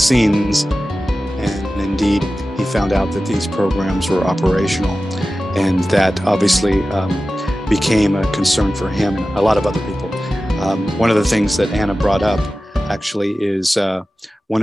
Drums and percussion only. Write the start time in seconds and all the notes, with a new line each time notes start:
0.14 kick, ride
0.33 snare, ride
0.52 ride
0.71 kick, ride
0.90 ride
1.08 kick, ride
1.27 snare, ride
1.46 snare, ride
1.65 snare, ride
1.84 ride
2.02 ride
2.21 snare, ride
2.40 ride
2.59 snare, ride
2.77 kick, ride
2.96 kick, ride
3.15 ride
3.33 snare, ride
3.52 ride
3.70 kick, ride
3.89 kick, snare, ride
4.09 snare
4.21 high tom
4.46 kick, snare
4.58 floor tom
4.71 snare
4.84 kick, crash, ride
5.03 ride
5.22 snare, ride
5.41 ride
5.60 ride
5.79 snare, ride
5.97 snare, ride
6.16 snare, ride
6.35 ride
6.54 kick, ride
6.73 kick, ride
6.91 ride
7.10 snare, ride
7.29 ride
7.48 kick, ride
7.67 kick, ride
7.86 snare, ride
8.05 ride
8.23 kick, snare, ride
8.42 ride
8.60 kick, ride
8.80 ride
8.98 snare, ride
9.18 snare, ride
9.37 ride
9.56 snare, ride
9.75 snare, ride
9.94 ride
10.12 ride
10.31 kick, snare, ride
10.50 kick, ride
10.70 snare, ride
10.88 snare, ride
11.06 snare, ride
11.25 kick, ride
11.44 kick, snare, ride
11.63 snare
11.75 kick
12.00 kick, snare
12.13 floor tom
12.26 snare
12.38 kick, snare
12.76 kick, crash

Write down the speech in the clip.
scenes. And indeed, he found out that these programs were operational. And that obviously um, became a concern for him and a lot of other people. Um, one of the things that Anna brought up actually is uh, one